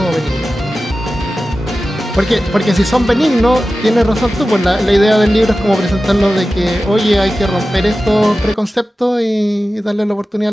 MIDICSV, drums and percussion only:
0, 0, Header, 1, 2, 480
1, 0, Start_track
1, 0, Key_signature, -3, "minor"
1, 0, Tempo, 311850
1, 1385, Time_signature, 4, 2, 24, 8
1, 13143, End_track
2, 0, Start_track
2, 0, Title_t, "Drums"
2, 188, Note_on_c, 9, 38, 123
2, 342, Note_off_c, 9, 38, 0
2, 421, Note_on_c, 9, 36, 106
2, 425, Note_on_c, 9, 51, 73
2, 575, Note_off_c, 9, 36, 0
2, 579, Note_off_c, 9, 51, 0
2, 670, Note_on_c, 9, 38, 113
2, 781, Note_on_c, 9, 36, 94
2, 824, Note_off_c, 9, 38, 0
2, 901, Note_off_c, 9, 36, 0
2, 901, Note_on_c, 9, 36, 92
2, 904, Note_on_c, 9, 51, 81
2, 1055, Note_off_c, 9, 36, 0
2, 1058, Note_off_c, 9, 51, 0
2, 1157, Note_on_c, 9, 38, 112
2, 1311, Note_off_c, 9, 38, 0
2, 1383, Note_on_c, 9, 36, 103
2, 1385, Note_on_c, 9, 51, 77
2, 1537, Note_off_c, 9, 36, 0
2, 1538, Note_off_c, 9, 51, 0
2, 1636, Note_on_c, 9, 38, 109
2, 1745, Note_on_c, 9, 36, 82
2, 1790, Note_off_c, 9, 38, 0
2, 1857, Note_on_c, 9, 51, 67
2, 1862, Note_off_c, 9, 36, 0
2, 1862, Note_on_c, 9, 36, 103
2, 2011, Note_off_c, 9, 51, 0
2, 2016, Note_off_c, 9, 36, 0
2, 2107, Note_on_c, 9, 38, 113
2, 2261, Note_off_c, 9, 38, 0
2, 2339, Note_on_c, 9, 51, 62
2, 2341, Note_on_c, 9, 36, 111
2, 2493, Note_off_c, 9, 51, 0
2, 2494, Note_off_c, 9, 36, 0
2, 2572, Note_on_c, 9, 38, 99
2, 2698, Note_on_c, 9, 36, 95
2, 2725, Note_off_c, 9, 38, 0
2, 2820, Note_off_c, 9, 36, 0
2, 2820, Note_on_c, 9, 36, 107
2, 2820, Note_on_c, 9, 51, 77
2, 2974, Note_off_c, 9, 36, 0
2, 2974, Note_off_c, 9, 51, 0
2, 3057, Note_on_c, 9, 38, 115
2, 3211, Note_off_c, 9, 38, 0
2, 3298, Note_on_c, 9, 49, 97
2, 3303, Note_on_c, 9, 36, 108
2, 3452, Note_off_c, 9, 49, 0
2, 3457, Note_off_c, 9, 36, 0
2, 3538, Note_on_c, 9, 38, 108
2, 3664, Note_on_c, 9, 36, 82
2, 3692, Note_off_c, 9, 38, 0
2, 3778, Note_on_c, 9, 51, 73
2, 3785, Note_off_c, 9, 36, 0
2, 3785, Note_on_c, 9, 36, 102
2, 3932, Note_off_c, 9, 51, 0
2, 3939, Note_off_c, 9, 36, 0
2, 4022, Note_on_c, 9, 38, 106
2, 4176, Note_off_c, 9, 38, 0
2, 4257, Note_on_c, 9, 51, 71
2, 4263, Note_on_c, 9, 36, 110
2, 4411, Note_off_c, 9, 51, 0
2, 4417, Note_off_c, 9, 36, 0
2, 4502, Note_on_c, 9, 38, 104
2, 4623, Note_on_c, 9, 36, 92
2, 4656, Note_off_c, 9, 38, 0
2, 4725, Note_on_c, 9, 51, 87
2, 4740, Note_off_c, 9, 36, 0
2, 4740, Note_on_c, 9, 36, 102
2, 4879, Note_off_c, 9, 51, 0
2, 4894, Note_off_c, 9, 36, 0
2, 4978, Note_on_c, 9, 38, 120
2, 5132, Note_off_c, 9, 38, 0
2, 5204, Note_on_c, 9, 51, 71
2, 5221, Note_on_c, 9, 36, 94
2, 5358, Note_off_c, 9, 51, 0
2, 5375, Note_off_c, 9, 36, 0
2, 5462, Note_on_c, 9, 38, 117
2, 5581, Note_on_c, 9, 36, 85
2, 5616, Note_off_c, 9, 38, 0
2, 5685, Note_on_c, 9, 51, 80
2, 5700, Note_off_c, 9, 36, 0
2, 5700, Note_on_c, 9, 36, 95
2, 5839, Note_off_c, 9, 51, 0
2, 5854, Note_off_c, 9, 36, 0
2, 5929, Note_on_c, 9, 38, 112
2, 6083, Note_off_c, 9, 38, 0
2, 6169, Note_on_c, 9, 51, 74
2, 6181, Note_on_c, 9, 36, 108
2, 6323, Note_off_c, 9, 51, 0
2, 6335, Note_off_c, 9, 36, 0
2, 6412, Note_on_c, 9, 38, 116
2, 6537, Note_on_c, 9, 36, 92
2, 6566, Note_off_c, 9, 38, 0
2, 6659, Note_off_c, 9, 36, 0
2, 6659, Note_on_c, 9, 36, 101
2, 6660, Note_on_c, 9, 38, 67
2, 6813, Note_off_c, 9, 36, 0
2, 6814, Note_off_c, 9, 38, 0
2, 6897, Note_on_c, 9, 38, 90
2, 7051, Note_off_c, 9, 38, 0
2, 7135, Note_on_c, 9, 49, 90
2, 7135, Note_on_c, 9, 51, 70
2, 7140, Note_on_c, 9, 36, 107
2, 7289, Note_off_c, 9, 49, 0
2, 7289, Note_off_c, 9, 51, 0
2, 7294, Note_off_c, 9, 36, 0
2, 7377, Note_on_c, 9, 38, 105
2, 7500, Note_on_c, 9, 36, 79
2, 7531, Note_off_c, 9, 38, 0
2, 7619, Note_on_c, 9, 51, 80
2, 7621, Note_off_c, 9, 36, 0
2, 7621, Note_on_c, 9, 36, 98
2, 7773, Note_off_c, 9, 51, 0
2, 7775, Note_off_c, 9, 36, 0
2, 7866, Note_on_c, 9, 38, 119
2, 8020, Note_off_c, 9, 38, 0
2, 8097, Note_on_c, 9, 51, 75
2, 8099, Note_on_c, 9, 36, 116
2, 8251, Note_off_c, 9, 51, 0
2, 8253, Note_off_c, 9, 36, 0
2, 8344, Note_on_c, 9, 38, 117
2, 8458, Note_on_c, 9, 36, 88
2, 8498, Note_off_c, 9, 38, 0
2, 8577, Note_on_c, 9, 51, 80
2, 8579, Note_off_c, 9, 36, 0
2, 8579, Note_on_c, 9, 36, 98
2, 8731, Note_off_c, 9, 51, 0
2, 8733, Note_off_c, 9, 36, 0
2, 8822, Note_on_c, 9, 38, 117
2, 8976, Note_off_c, 9, 38, 0
2, 9059, Note_on_c, 9, 36, 117
2, 9059, Note_on_c, 9, 51, 75
2, 9213, Note_off_c, 9, 36, 0
2, 9213, Note_off_c, 9, 51, 0
2, 9298, Note_on_c, 9, 38, 119
2, 9420, Note_on_c, 9, 36, 88
2, 9452, Note_off_c, 9, 38, 0
2, 9542, Note_off_c, 9, 36, 0
2, 9542, Note_on_c, 9, 36, 101
2, 9545, Note_on_c, 9, 51, 86
2, 9696, Note_off_c, 9, 36, 0
2, 9699, Note_off_c, 9, 51, 0
2, 9795, Note_on_c, 9, 38, 113
2, 9949, Note_off_c, 9, 38, 0
2, 10023, Note_on_c, 9, 36, 108
2, 10023, Note_on_c, 9, 51, 78
2, 10176, Note_off_c, 9, 36, 0
2, 10177, Note_off_c, 9, 51, 0
2, 10260, Note_on_c, 9, 38, 113
2, 10384, Note_on_c, 9, 36, 87
2, 10414, Note_off_c, 9, 38, 0
2, 10505, Note_off_c, 9, 36, 0
2, 10505, Note_on_c, 9, 36, 98
2, 10514, Note_on_c, 9, 51, 72
2, 10659, Note_off_c, 9, 36, 0
2, 10667, Note_off_c, 9, 51, 0
2, 10751, Note_on_c, 9, 38, 115
2, 10905, Note_off_c, 9, 38, 0
2, 10981, Note_on_c, 9, 36, 100
2, 10981, Note_on_c, 9, 57, 90
2, 11135, Note_off_c, 9, 36, 0
2, 11135, Note_off_c, 9, 57, 0
2, 11227, Note_on_c, 9, 38, 122
2, 11337, Note_on_c, 9, 36, 90
2, 11381, Note_off_c, 9, 38, 0
2, 11455, Note_on_c, 9, 51, 78
2, 11458, Note_off_c, 9, 36, 0
2, 11458, Note_on_c, 9, 36, 107
2, 11609, Note_off_c, 9, 51, 0
2, 11612, Note_off_c, 9, 36, 0
2, 11690, Note_on_c, 9, 38, 120
2, 11844, Note_off_c, 9, 38, 0
2, 11920, Note_on_c, 9, 51, 71
2, 11935, Note_on_c, 9, 36, 108
2, 12074, Note_off_c, 9, 51, 0
2, 12089, Note_off_c, 9, 36, 0
2, 12175, Note_on_c, 9, 38, 96
2, 12298, Note_on_c, 9, 36, 95
2, 12329, Note_off_c, 9, 38, 0
2, 12417, Note_on_c, 9, 51, 82
2, 12420, Note_off_c, 9, 36, 0
2, 12420, Note_on_c, 9, 36, 96
2, 12571, Note_off_c, 9, 51, 0
2, 12574, Note_off_c, 9, 36, 0
2, 12663, Note_on_c, 9, 38, 110
2, 12817, Note_off_c, 9, 38, 0
2, 12901, Note_on_c, 9, 51, 81
2, 12902, Note_on_c, 9, 36, 110
2, 13055, Note_off_c, 9, 51, 0
2, 13056, Note_off_c, 9, 36, 0
2, 13143, End_track
0, 0, End_of_file